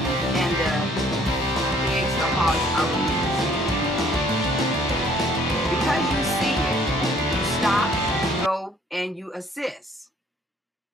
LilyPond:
<<
  \new Staff \with { instrumentName = "Lead electric guitar" } { \time 4/4 \key c \major \tempo 4 = 198 g'8 d'8 g'4 r2 | r1 | <b' b''>8 <a' a''>8 <b' b''>8 <a' a''>4 <g' g''>8 <f' f''>8 <e' e''>8 | <d' d''>8 <d' d''>2. r8 |
<b' b''>8 <a' a''>4 <b' b''>4 <a' a''>8 <g' g''>8 <a' a''>8 | <g' g''>8 <g' g''>8 <fis' fis''>2 r4 | <b' b''>8 <a' a''>8 <b' b''>8 <a' a''>4 <g' g''>8 r4 | }
  \new Staff \with { instrumentName = "Distorted electric guitar" } { \clef bass \time 4/4 \key c \major <c g c'>2 <c g c'>2 | <c g c'>4 <c g c'>8 <c g c'>8 <c g c'>4 <c g c'>8 <c g c'>8 | <e, b, e>2 <f, c f>2 | <g, d g>4. <d a d'>2~ <d a d'>8 |
<e, b, e>2 <f, c f>2 | <g, d g>4. <d a d'>2~ <d a d'>8 | <e, b, e>2 <f, c f>2 | }
  \new Staff \with { instrumentName = "Overdriven electric guitar" } { \clef bass \time 4/4 \key c \major <c g c'>8 <c g>8 <c g>8 <c g c'>8 <c g>8 <c g>8 <c g>8 <c g>8 | <c g c'>4 <c g c'>8 <c g c'>8 <c g c'>4 <c g c'>8 <c g c'>8 | <e, b, e>2 <f, c f>2 | <g, d g>4. <d a d'>2 <d a d'>8 |
<e, b, e>2 <f, c f>2 | <g, d g>4. <d a d'>2 <d a d'>8 | <e, b, e>2 <f, c f>2 | }
  \new Staff \with { instrumentName = "Distorted electric guitar" } { \clef bass \time 4/4 \key c \major <c g c'>8 <c g>8 <c g>8 <c g c'>8 <c g>8 <c g>8 <c g>8 <c g>8 | <c g c'>4 <c g c'>8 <c g c'>8 <c g c'>4 <c g c'>8 <c g c'>8 | <e, b, e>4. <e, b, e>8 <f, c f>4. <f, c f>8 | <g, d g>4. <d a d'>4. <d a d'>4 |
<e, b, e>4. <e, b, e>8 <f, c f>4. <f, c f>8 | <g, d g>4. <d a d'>4. <d a d'>4 | <e, b, e>4. <e, b, e>8 <f, c f>4. <f, c f>8 | }
  \new Staff \with { instrumentName = "Picked electric bass" } { \clef bass \time 4/4 \key c \major c,8 c,8 c,8 c,8 g,4 c,8 a,,8 | c,8 c,8 c,4 c,8 c,8 c,8 d,8 | e,,8 e,,8 e,,8 g,,8 f,,8 d,8 d,8 f,,8 | g,,8 g,,8 e,8 d,8 a,8 c,8 c8 d,8 |
e,,8 e,,8 e,,8 e,,8 f,,8 d,8 d,8 fis,,8 | g,,8 g,,8 g,,8 d,8 a,8 c,8 c8 d,8 | e,,8 e,,8 e,,8 g,,8 f,,8 d,8 d,8 f,,8 | }
  \new DrumStaff \with { instrumentName = "Drums" } \drummode { \time 4/4 <hho bd>4 <hho sn>8 bd8 <bd sn>4 sn8 sn8 | <hho bd>4 <hho sn>8 bd8 <hho bd>4 sn8 tomfh8 | <cymc bd>8 cymc8 <cymc sn>8 cymc8 <cymc bd>8 <cymc bd>8 <cymc sn>8 cymc8 | <cymc bd>8 cymc8 <cymc sn>8 <cymc bd>8 cymc8 <cymc bd>8 <cymc sn>8 cymc8 |
<cymc bd>8 cymc8 <cymc sn>8 cymc8 <cymc bd>8 <cymc bd>8 <cymc sn>8 cymc8 | <cymc bd>8 cymc8 <cymc sn>8 <cymc bd>8 cymc8 <cymc bd>8 <cymc sn>8 cymc8 | <cymc bd>8 cymc8 <cymc sn>8 cymc8 <cymc bd>8 <cymc bd>8 <cymc sn>8 cymc8 | }
>>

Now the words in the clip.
and the pigs, the hogs, are released. Because you see it, you stop, you go, and you assist.